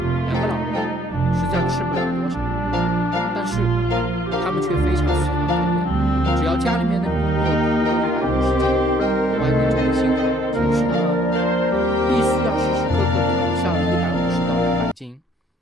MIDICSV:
0, 0, Header, 1, 12, 480
1, 0, Start_track
1, 0, Key_signature, -2, "major"
1, 0, Tempo, 397088
1, 1378, Time_signature, 3, 2, 24, 8
1, 5216, Tempo, 390371
1, 16256, Tempo, 429492
1, 18068, End_track
2, 0, Start_track
2, 0, Title_t, "Flute section"
2, 0, Program_c, 0, 73
2, 411, Note_on_c, 0, 79, 46
2, 499, Note_off_c, 0, 79, 0
2, 889, Note_on_c, 0, 79, 47
2, 976, Note_off_c, 0, 79, 0
2, 1848, Note_on_c, 0, 79, 47
2, 1940, Note_off_c, 0, 79, 0
2, 2362, Note_on_c, 0, 79, 46
2, 2447, Note_off_c, 0, 79, 0
2, 3288, Note_on_c, 0, 77, 49
2, 3376, Note_off_c, 0, 77, 0
2, 3792, Note_on_c, 0, 77, 53
2, 3876, Note_off_c, 0, 77, 0
2, 4725, Note_on_c, 0, 77, 48
2, 4814, Note_off_c, 0, 77, 0
2, 5209, Note_on_c, 0, 77, 52
2, 5295, Note_off_c, 0, 77, 0
2, 6160, Note_on_c, 0, 77, 50
2, 6249, Note_off_c, 0, 77, 0
2, 6646, Note_on_c, 0, 77, 52
2, 6732, Note_off_c, 0, 77, 0
2, 7598, Note_on_c, 0, 77, 51
2, 7688, Note_off_c, 0, 77, 0
2, 8104, Note_on_c, 0, 77, 53
2, 8192, Note_off_c, 0, 77, 0
2, 8583, Note_on_c, 0, 79, 64
2, 11399, Note_off_c, 0, 79, 0
2, 11456, Note_on_c, 0, 75, 57
2, 12881, Note_off_c, 0, 75, 0
2, 12884, Note_on_c, 0, 74, 55
2, 14324, Note_on_c, 0, 72, 54
2, 14326, Note_off_c, 0, 74, 0
2, 15432, Note_off_c, 0, 72, 0
2, 15775, Note_on_c, 0, 74, 46
2, 16717, Note_off_c, 0, 74, 0
2, 16740, Note_on_c, 0, 75, 41
2, 17196, Note_off_c, 0, 75, 0
2, 17200, Note_on_c, 0, 74, 44
2, 18068, Note_off_c, 0, 74, 0
2, 18068, End_track
3, 0, Start_track
3, 0, Title_t, "Violin section"
3, 0, Program_c, 1, 48
3, 413, Note_on_c, 1, 79, 47
3, 510, Note_off_c, 1, 79, 0
3, 906, Note_on_c, 1, 79, 43
3, 1002, Note_off_c, 1, 79, 0
3, 1851, Note_on_c, 1, 79, 50
3, 1948, Note_off_c, 1, 79, 0
3, 2356, Note_on_c, 1, 79, 45
3, 2452, Note_off_c, 1, 79, 0
3, 3303, Note_on_c, 1, 77, 46
3, 3400, Note_off_c, 1, 77, 0
3, 3787, Note_on_c, 1, 77, 46
3, 3883, Note_off_c, 1, 77, 0
3, 4724, Note_on_c, 1, 77, 51
3, 4821, Note_off_c, 1, 77, 0
3, 5222, Note_on_c, 1, 77, 51
3, 5320, Note_off_c, 1, 77, 0
3, 6162, Note_on_c, 1, 77, 50
3, 6260, Note_off_c, 1, 77, 0
3, 6653, Note_on_c, 1, 77, 50
3, 6752, Note_off_c, 1, 77, 0
3, 7607, Note_on_c, 1, 77, 54
3, 7705, Note_off_c, 1, 77, 0
3, 8107, Note_on_c, 1, 77, 49
3, 8205, Note_off_c, 1, 77, 0
3, 9068, Note_on_c, 1, 79, 52
3, 9166, Note_off_c, 1, 79, 0
3, 9566, Note_on_c, 1, 79, 47
3, 9664, Note_off_c, 1, 79, 0
3, 10505, Note_on_c, 1, 79, 53
3, 10604, Note_off_c, 1, 79, 0
3, 10997, Note_on_c, 1, 79, 45
3, 11096, Note_off_c, 1, 79, 0
3, 11928, Note_on_c, 1, 75, 47
3, 12027, Note_off_c, 1, 75, 0
3, 12415, Note_on_c, 1, 75, 46
3, 12513, Note_off_c, 1, 75, 0
3, 13354, Note_on_c, 1, 77, 47
3, 13453, Note_off_c, 1, 77, 0
3, 13845, Note_on_c, 1, 77, 41
3, 13943, Note_off_c, 1, 77, 0
3, 14324, Note_on_c, 1, 79, 46
3, 15250, Note_off_c, 1, 79, 0
3, 15293, Note_on_c, 1, 79, 46
3, 15757, Note_off_c, 1, 79, 0
3, 15767, Note_on_c, 1, 77, 47
3, 16714, Note_off_c, 1, 77, 0
3, 16730, Note_on_c, 1, 77, 42
3, 17190, Note_off_c, 1, 77, 0
3, 17202, Note_on_c, 1, 77, 40
3, 18068, Note_off_c, 1, 77, 0
3, 18068, End_track
4, 0, Start_track
4, 0, Title_t, "Violin section"
4, 0, Program_c, 2, 48
4, 410, Note_on_c, 2, 77, 44
4, 413, Note_on_c, 2, 69, 42
4, 507, Note_off_c, 2, 77, 0
4, 510, Note_off_c, 2, 69, 0
4, 911, Note_on_c, 2, 77, 48
4, 913, Note_on_c, 2, 69, 46
4, 1008, Note_off_c, 2, 77, 0
4, 1010, Note_off_c, 2, 69, 0
4, 1858, Note_on_c, 2, 69, 46
4, 1859, Note_on_c, 2, 77, 48
4, 1954, Note_off_c, 2, 69, 0
4, 1955, Note_off_c, 2, 77, 0
4, 2357, Note_on_c, 2, 69, 48
4, 2358, Note_on_c, 2, 77, 51
4, 2454, Note_off_c, 2, 69, 0
4, 2454, Note_off_c, 2, 77, 0
4, 3305, Note_on_c, 2, 77, 48
4, 3306, Note_on_c, 2, 70, 47
4, 3402, Note_off_c, 2, 77, 0
4, 3403, Note_off_c, 2, 70, 0
4, 3797, Note_on_c, 2, 77, 52
4, 3798, Note_on_c, 2, 70, 46
4, 3894, Note_off_c, 2, 70, 0
4, 3894, Note_off_c, 2, 77, 0
4, 4729, Note_on_c, 2, 70, 48
4, 4732, Note_on_c, 2, 77, 46
4, 4825, Note_off_c, 2, 70, 0
4, 4829, Note_off_c, 2, 77, 0
4, 5211, Note_on_c, 2, 77, 50
4, 5215, Note_on_c, 2, 70, 51
4, 5310, Note_off_c, 2, 77, 0
4, 5313, Note_off_c, 2, 70, 0
4, 6146, Note_on_c, 2, 77, 50
4, 6150, Note_on_c, 2, 70, 48
4, 6245, Note_off_c, 2, 77, 0
4, 6248, Note_off_c, 2, 70, 0
4, 6643, Note_on_c, 2, 77, 50
4, 6646, Note_on_c, 2, 70, 52
4, 6741, Note_off_c, 2, 77, 0
4, 6744, Note_off_c, 2, 70, 0
4, 7600, Note_on_c, 2, 70, 51
4, 7605, Note_on_c, 2, 77, 51
4, 7698, Note_off_c, 2, 70, 0
4, 7703, Note_off_c, 2, 77, 0
4, 8093, Note_on_c, 2, 70, 52
4, 8097, Note_on_c, 2, 77, 50
4, 8192, Note_off_c, 2, 70, 0
4, 8195, Note_off_c, 2, 77, 0
4, 9064, Note_on_c, 2, 70, 54
4, 9064, Note_on_c, 2, 75, 55
4, 9162, Note_off_c, 2, 75, 0
4, 9163, Note_off_c, 2, 70, 0
4, 9563, Note_on_c, 2, 70, 49
4, 9564, Note_on_c, 2, 75, 51
4, 9661, Note_off_c, 2, 70, 0
4, 9662, Note_off_c, 2, 75, 0
4, 10487, Note_on_c, 2, 75, 52
4, 10488, Note_on_c, 2, 72, 51
4, 10585, Note_off_c, 2, 75, 0
4, 10586, Note_off_c, 2, 72, 0
4, 10980, Note_on_c, 2, 72, 51
4, 10980, Note_on_c, 2, 75, 49
4, 11078, Note_off_c, 2, 72, 0
4, 11079, Note_off_c, 2, 75, 0
4, 11925, Note_on_c, 2, 75, 45
4, 11926, Note_on_c, 2, 72, 46
4, 12023, Note_off_c, 2, 75, 0
4, 12025, Note_off_c, 2, 72, 0
4, 12410, Note_on_c, 2, 75, 49
4, 12414, Note_on_c, 2, 72, 47
4, 12508, Note_off_c, 2, 75, 0
4, 12512, Note_off_c, 2, 72, 0
4, 13350, Note_on_c, 2, 74, 45
4, 13352, Note_on_c, 2, 70, 45
4, 13449, Note_off_c, 2, 74, 0
4, 13450, Note_off_c, 2, 70, 0
4, 13850, Note_on_c, 2, 70, 45
4, 13854, Note_on_c, 2, 74, 46
4, 13949, Note_off_c, 2, 70, 0
4, 13952, Note_off_c, 2, 74, 0
4, 14326, Note_on_c, 2, 72, 52
4, 14327, Note_on_c, 2, 70, 46
4, 15251, Note_off_c, 2, 70, 0
4, 15251, Note_off_c, 2, 72, 0
4, 15298, Note_on_c, 2, 72, 46
4, 15304, Note_on_c, 2, 70, 45
4, 15760, Note_off_c, 2, 72, 0
4, 15762, Note_off_c, 2, 70, 0
4, 15773, Note_on_c, 2, 74, 44
4, 15777, Note_on_c, 2, 70, 46
4, 16716, Note_off_c, 2, 74, 0
4, 16718, Note_off_c, 2, 70, 0
4, 16738, Note_on_c, 2, 69, 44
4, 16740, Note_on_c, 2, 75, 42
4, 17194, Note_off_c, 2, 69, 0
4, 17205, Note_off_c, 2, 75, 0
4, 17210, Note_on_c, 2, 70, 41
4, 17211, Note_on_c, 2, 74, 40
4, 18068, Note_off_c, 2, 70, 0
4, 18068, Note_off_c, 2, 74, 0
4, 18068, End_track
5, 0, Start_track
5, 0, Title_t, "Oboe"
5, 0, Program_c, 3, 68
5, 419, Note_on_c, 3, 69, 44
5, 594, Note_off_c, 3, 69, 0
5, 907, Note_on_c, 3, 69, 44
5, 1078, Note_off_c, 3, 69, 0
5, 1860, Note_on_c, 3, 69, 43
5, 2041, Note_off_c, 3, 69, 0
5, 2368, Note_on_c, 3, 69, 50
5, 2536, Note_off_c, 3, 69, 0
5, 3289, Note_on_c, 3, 70, 43
5, 3466, Note_off_c, 3, 70, 0
5, 3790, Note_on_c, 3, 70, 48
5, 3959, Note_off_c, 3, 70, 0
5, 4729, Note_on_c, 3, 70, 44
5, 4906, Note_off_c, 3, 70, 0
5, 5229, Note_on_c, 3, 70, 49
5, 5396, Note_off_c, 3, 70, 0
5, 6167, Note_on_c, 3, 70, 49
5, 6343, Note_off_c, 3, 70, 0
5, 6658, Note_on_c, 3, 70, 50
5, 6826, Note_off_c, 3, 70, 0
5, 7613, Note_on_c, 3, 70, 48
5, 7790, Note_off_c, 3, 70, 0
5, 8111, Note_on_c, 3, 70, 52
5, 8286, Note_off_c, 3, 70, 0
5, 8591, Note_on_c, 3, 70, 59
5, 9975, Note_off_c, 3, 70, 0
5, 10018, Note_on_c, 3, 72, 58
5, 12827, Note_off_c, 3, 72, 0
5, 12876, Note_on_c, 3, 70, 58
5, 15718, Note_off_c, 3, 70, 0
5, 15769, Note_on_c, 3, 70, 45
5, 16386, Note_off_c, 3, 70, 0
5, 16733, Note_on_c, 3, 69, 41
5, 17201, Note_on_c, 3, 70, 43
5, 17218, Note_off_c, 3, 69, 0
5, 18068, Note_off_c, 3, 70, 0
5, 18068, End_track
6, 0, Start_track
6, 0, Title_t, "Clarinet"
6, 0, Program_c, 4, 71
6, 0, Note_on_c, 4, 65, 81
6, 407, Note_on_c, 4, 63, 71
6, 425, Note_off_c, 4, 65, 0
6, 1364, Note_off_c, 4, 63, 0
6, 1372, Note_on_c, 4, 62, 82
6, 2359, Note_on_c, 4, 60, 80
6, 2377, Note_off_c, 4, 62, 0
6, 2823, Note_off_c, 4, 60, 0
6, 2830, Note_on_c, 4, 62, 82
6, 4226, Note_off_c, 4, 62, 0
6, 4252, Note_on_c, 4, 65, 88
6, 4862, Note_off_c, 4, 65, 0
6, 5219, Note_on_c, 4, 67, 85
6, 5680, Note_on_c, 4, 65, 84
6, 5698, Note_off_c, 4, 67, 0
6, 6149, Note_off_c, 4, 65, 0
6, 6156, Note_on_c, 4, 62, 79
6, 7099, Note_off_c, 4, 62, 0
6, 7111, Note_on_c, 4, 60, 93
6, 8090, Note_on_c, 4, 58, 85
6, 8108, Note_off_c, 4, 60, 0
6, 8574, Note_off_c, 4, 58, 0
6, 8582, Note_on_c, 4, 63, 94
6, 9795, Note_on_c, 4, 65, 76
6, 9813, Note_off_c, 4, 63, 0
6, 10005, Note_on_c, 4, 67, 94
6, 10023, Note_off_c, 4, 65, 0
6, 10975, Note_on_c, 4, 70, 94
6, 10993, Note_off_c, 4, 67, 0
6, 11449, Note_on_c, 4, 69, 77
6, 11467, Note_off_c, 4, 70, 0
6, 12664, Note_off_c, 4, 69, 0
6, 12873, Note_on_c, 4, 70, 83
6, 13485, Note_off_c, 4, 70, 0
6, 13836, Note_on_c, 4, 72, 80
6, 14319, Note_on_c, 4, 67, 84
6, 14337, Note_off_c, 4, 72, 0
6, 15288, Note_off_c, 4, 67, 0
6, 15296, Note_on_c, 4, 63, 67
6, 15763, Note_on_c, 4, 62, 76
6, 15782, Note_off_c, 4, 63, 0
6, 16734, Note_on_c, 4, 60, 61
6, 16751, Note_off_c, 4, 62, 0
6, 17189, Note_off_c, 4, 60, 0
6, 17195, Note_on_c, 4, 60, 70
6, 18068, Note_off_c, 4, 60, 0
6, 18068, End_track
7, 0, Start_track
7, 0, Title_t, "Viola section"
7, 0, Program_c, 5, 48
7, 0, Note_on_c, 5, 65, 67
7, 408, Note_off_c, 5, 65, 0
7, 414, Note_on_c, 5, 63, 66
7, 1378, Note_off_c, 5, 63, 0
7, 1380, Note_on_c, 5, 62, 65
7, 2342, Note_off_c, 5, 62, 0
7, 2367, Note_on_c, 5, 60, 61
7, 2830, Note_off_c, 5, 60, 0
7, 2835, Note_on_c, 5, 62, 66
7, 4229, Note_off_c, 5, 62, 0
7, 4262, Note_on_c, 5, 65, 74
7, 5203, Note_off_c, 5, 65, 0
7, 5219, Note_on_c, 5, 67, 66
7, 5677, Note_on_c, 5, 65, 66
7, 5685, Note_off_c, 5, 67, 0
7, 6144, Note_off_c, 5, 65, 0
7, 6162, Note_on_c, 5, 62, 72
7, 7121, Note_off_c, 5, 62, 0
7, 7127, Note_on_c, 5, 60, 73
7, 8083, Note_off_c, 5, 60, 0
7, 8093, Note_on_c, 5, 58, 66
7, 8585, Note_off_c, 5, 58, 0
7, 8586, Note_on_c, 5, 63, 75
7, 9772, Note_off_c, 5, 63, 0
7, 9808, Note_on_c, 5, 65, 68
7, 10024, Note_on_c, 5, 67, 77
7, 10027, Note_off_c, 5, 65, 0
7, 10985, Note_on_c, 5, 70, 70
7, 10986, Note_off_c, 5, 67, 0
7, 11440, Note_off_c, 5, 70, 0
7, 11451, Note_on_c, 5, 69, 63
7, 12878, Note_on_c, 5, 70, 67
7, 12879, Note_off_c, 5, 69, 0
7, 13828, Note_off_c, 5, 70, 0
7, 13862, Note_on_c, 5, 72, 66
7, 14321, Note_off_c, 5, 72, 0
7, 14334, Note_on_c, 5, 67, 65
7, 15284, Note_off_c, 5, 67, 0
7, 15296, Note_on_c, 5, 63, 55
7, 15768, Note_off_c, 5, 63, 0
7, 15773, Note_on_c, 5, 62, 54
7, 16717, Note_off_c, 5, 62, 0
7, 16736, Note_on_c, 5, 60, 51
7, 17185, Note_off_c, 5, 60, 0
7, 17198, Note_on_c, 5, 60, 51
7, 18068, Note_off_c, 5, 60, 0
7, 18068, End_track
8, 0, Start_track
8, 0, Title_t, "French horn section"
8, 0, Program_c, 6, 60
8, 412, Note_on_c, 6, 67, 44
8, 415, Note_on_c, 6, 57, 48
8, 589, Note_off_c, 6, 67, 0
8, 591, Note_off_c, 6, 57, 0
8, 894, Note_on_c, 6, 57, 47
8, 896, Note_on_c, 6, 67, 47
8, 1068, Note_off_c, 6, 57, 0
8, 1070, Note_off_c, 6, 67, 0
8, 1857, Note_on_c, 6, 67, 50
8, 1858, Note_on_c, 6, 57, 51
8, 2038, Note_off_c, 6, 67, 0
8, 2039, Note_off_c, 6, 57, 0
8, 2352, Note_on_c, 6, 67, 49
8, 2354, Note_on_c, 6, 57, 49
8, 2524, Note_off_c, 6, 67, 0
8, 2525, Note_off_c, 6, 57, 0
8, 3289, Note_on_c, 6, 65, 49
8, 3294, Note_on_c, 6, 58, 49
8, 3466, Note_off_c, 6, 65, 0
8, 3470, Note_off_c, 6, 58, 0
8, 3789, Note_on_c, 6, 58, 49
8, 3794, Note_on_c, 6, 65, 48
8, 3959, Note_off_c, 6, 58, 0
8, 3963, Note_off_c, 6, 65, 0
8, 4731, Note_on_c, 6, 65, 48
8, 4735, Note_on_c, 6, 58, 53
8, 4908, Note_off_c, 6, 65, 0
8, 4910, Note_off_c, 6, 58, 0
8, 5222, Note_on_c, 6, 58, 47
8, 5226, Note_on_c, 6, 65, 53
8, 5391, Note_off_c, 6, 58, 0
8, 5394, Note_off_c, 6, 65, 0
8, 6162, Note_on_c, 6, 65, 56
8, 6166, Note_on_c, 6, 58, 55
8, 6339, Note_off_c, 6, 65, 0
8, 6342, Note_off_c, 6, 58, 0
8, 6655, Note_on_c, 6, 65, 52
8, 6657, Note_on_c, 6, 58, 53
8, 6824, Note_off_c, 6, 65, 0
8, 6825, Note_off_c, 6, 58, 0
8, 7603, Note_on_c, 6, 65, 55
8, 7610, Note_on_c, 6, 58, 55
8, 7782, Note_off_c, 6, 65, 0
8, 7787, Note_off_c, 6, 58, 0
8, 8109, Note_on_c, 6, 65, 51
8, 8110, Note_on_c, 6, 58, 53
8, 8285, Note_off_c, 6, 58, 0
8, 8285, Note_off_c, 6, 65, 0
8, 8599, Note_on_c, 6, 58, 57
8, 8606, Note_on_c, 6, 67, 55
8, 9979, Note_off_c, 6, 58, 0
8, 9982, Note_off_c, 6, 67, 0
8, 10018, Note_on_c, 6, 60, 61
8, 10024, Note_on_c, 6, 63, 64
8, 12827, Note_off_c, 6, 60, 0
8, 12830, Note_off_c, 6, 63, 0
8, 12885, Note_on_c, 6, 62, 54
8, 12886, Note_on_c, 6, 58, 55
8, 14327, Note_off_c, 6, 62, 0
8, 14334, Note_on_c, 6, 60, 52
8, 15746, Note_off_c, 6, 60, 0
8, 15758, Note_off_c, 6, 58, 0
8, 15773, Note_on_c, 6, 58, 43
8, 15779, Note_on_c, 6, 62, 43
8, 16716, Note_off_c, 6, 58, 0
8, 16719, Note_off_c, 6, 62, 0
8, 16730, Note_on_c, 6, 57, 41
8, 16732, Note_on_c, 6, 63, 37
8, 17062, Note_off_c, 6, 63, 0
8, 17065, Note_off_c, 6, 57, 0
8, 17203, Note_on_c, 6, 62, 40
8, 17204, Note_on_c, 6, 58, 43
8, 18068, Note_off_c, 6, 58, 0
8, 18068, Note_off_c, 6, 62, 0
8, 18068, End_track
9, 0, Start_track
9, 0, Title_t, "Cello section"
9, 0, Program_c, 7, 48
9, 0, Note_on_c, 7, 57, 59
9, 903, Note_off_c, 7, 57, 0
9, 903, Note_on_c, 7, 55, 52
9, 1375, Note_on_c, 7, 53, 56
9, 1377, Note_off_c, 7, 55, 0
9, 2823, Note_on_c, 7, 55, 59
9, 2825, Note_off_c, 7, 53, 0
9, 3282, Note_off_c, 7, 55, 0
9, 3294, Note_on_c, 7, 53, 53
9, 3782, Note_off_c, 7, 53, 0
9, 3783, Note_on_c, 7, 55, 57
9, 4708, Note_off_c, 7, 55, 0
9, 4730, Note_on_c, 7, 53, 59
9, 5209, Note_off_c, 7, 53, 0
9, 5217, Note_on_c, 7, 50, 65
9, 6646, Note_on_c, 7, 53, 60
9, 6650, Note_off_c, 7, 50, 0
9, 7110, Note_on_c, 7, 55, 65
9, 7116, Note_off_c, 7, 53, 0
9, 7585, Note_off_c, 7, 55, 0
9, 7593, Note_on_c, 7, 53, 58
9, 8585, Note_off_c, 7, 53, 0
9, 8593, Note_on_c, 7, 55, 61
9, 9060, Note_off_c, 7, 55, 0
9, 9068, Note_on_c, 7, 58, 63
9, 10023, Note_off_c, 7, 58, 0
9, 10023, Note_on_c, 7, 60, 68
9, 10982, Note_on_c, 7, 55, 60
9, 10986, Note_off_c, 7, 60, 0
9, 11448, Note_off_c, 7, 55, 0
9, 11451, Note_on_c, 7, 57, 67
9, 11922, Note_off_c, 7, 57, 0
9, 11924, Note_on_c, 7, 60, 61
9, 12880, Note_off_c, 7, 60, 0
9, 12881, Note_on_c, 7, 58, 62
9, 13343, Note_off_c, 7, 58, 0
9, 13349, Note_on_c, 7, 53, 54
9, 14322, Note_off_c, 7, 53, 0
9, 14326, Note_on_c, 7, 55, 56
9, 14794, Note_off_c, 7, 55, 0
9, 14803, Note_on_c, 7, 51, 49
9, 15769, Note_off_c, 7, 51, 0
9, 15771, Note_on_c, 7, 50, 44
9, 16247, Note_off_c, 7, 50, 0
9, 16263, Note_on_c, 7, 53, 47
9, 17186, Note_off_c, 7, 53, 0
9, 17203, Note_on_c, 7, 53, 46
9, 18068, Note_off_c, 7, 53, 0
9, 18068, End_track
10, 0, Start_track
10, 0, Title_t, "Bassoon"
10, 0, Program_c, 8, 70
10, 411, Note_on_c, 8, 53, 47
10, 588, Note_off_c, 8, 53, 0
10, 906, Note_on_c, 8, 53, 45
10, 1077, Note_off_c, 8, 53, 0
10, 1854, Note_on_c, 8, 53, 52
10, 2037, Note_off_c, 8, 53, 0
10, 2371, Note_on_c, 8, 53, 45
10, 2538, Note_off_c, 8, 53, 0
10, 3301, Note_on_c, 8, 53, 49
10, 3475, Note_off_c, 8, 53, 0
10, 3793, Note_on_c, 8, 53, 46
10, 3962, Note_off_c, 8, 53, 0
10, 4738, Note_on_c, 8, 53, 54
10, 4912, Note_off_c, 8, 53, 0
10, 5217, Note_on_c, 8, 53, 46
10, 5387, Note_off_c, 8, 53, 0
10, 6167, Note_on_c, 8, 53, 56
10, 6343, Note_off_c, 8, 53, 0
10, 6654, Note_on_c, 8, 53, 54
10, 6823, Note_off_c, 8, 53, 0
10, 7605, Note_on_c, 8, 53, 50
10, 7783, Note_off_c, 8, 53, 0
10, 8095, Note_on_c, 8, 53, 46
10, 8273, Note_off_c, 8, 53, 0
10, 8596, Note_on_c, 8, 51, 64
10, 11405, Note_off_c, 8, 51, 0
10, 11453, Note_on_c, 8, 51, 59
10, 12851, Note_off_c, 8, 51, 0
10, 12890, Note_on_c, 8, 53, 59
10, 14300, Note_off_c, 8, 53, 0
10, 14332, Note_on_c, 8, 55, 53
10, 15745, Note_off_c, 8, 55, 0
10, 15773, Note_on_c, 8, 53, 46
10, 16857, Note_off_c, 8, 53, 0
10, 17202, Note_on_c, 8, 53, 40
10, 17601, Note_off_c, 8, 53, 0
10, 17682, Note_on_c, 8, 58, 54
10, 17938, Note_on_c, 8, 57, 52
10, 17954, Note_off_c, 8, 58, 0
10, 18068, Note_off_c, 8, 57, 0
10, 18068, End_track
11, 0, Start_track
11, 0, Title_t, "Timpani"
11, 0, Program_c, 10, 47
11, 15773, Note_on_c, 10, 41, 61
11, 16450, Note_off_c, 10, 41, 0
11, 18068, End_track
12, 0, Start_track
12, 0, Title_t, "Double bass section"
12, 0, Program_c, 11, 48
12, 0, Note_on_c, 11, 29, 60
12, 334, Note_off_c, 11, 29, 0
12, 1387, Note_on_c, 11, 29, 61
12, 1779, Note_off_c, 11, 29, 0
12, 2824, Note_on_c, 11, 34, 60
12, 3210, Note_off_c, 11, 34, 0
12, 4252, Note_on_c, 11, 34, 61
12, 4643, Note_off_c, 11, 34, 0
12, 5689, Note_on_c, 11, 38, 61
12, 6077, Note_off_c, 11, 38, 0
12, 7121, Note_on_c, 11, 38, 63
12, 7516, Note_off_c, 11, 38, 0
12, 8593, Note_on_c, 11, 39, 65
12, 8986, Note_off_c, 11, 39, 0
12, 10027, Note_on_c, 11, 36, 61
12, 10411, Note_off_c, 11, 36, 0
12, 11454, Note_on_c, 11, 36, 62
12, 11841, Note_off_c, 11, 36, 0
12, 12882, Note_on_c, 11, 38, 57
12, 13271, Note_off_c, 11, 38, 0
12, 14326, Note_on_c, 11, 39, 49
12, 15721, Note_off_c, 11, 39, 0
12, 15768, Note_on_c, 11, 41, 47
12, 16714, Note_off_c, 11, 41, 0
12, 16737, Note_on_c, 11, 41, 49
12, 17194, Note_off_c, 11, 41, 0
12, 17209, Note_on_c, 11, 34, 43
12, 18068, Note_off_c, 11, 34, 0
12, 18068, End_track
0, 0, End_of_file